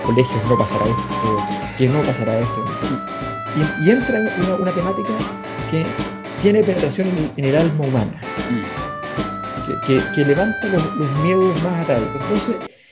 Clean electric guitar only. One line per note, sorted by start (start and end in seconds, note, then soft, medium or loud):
0.04 0.30 B5 medium
0.46 0.58 C6 loud
0.70 0.83 C6 medium
0.84 0.96 C6 loud
1.10 1.23 C6 loud
1.25 1.37 C6 medium
1.37 1.62 G#5 loud
12.23 12.67 C#5 medium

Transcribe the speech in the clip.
colegios no pasará esto, que no pasará esto. Entra una, temática que tiene penetración en el, alma humana, mm. que, levanta los, miedos más atávicos. Entonces,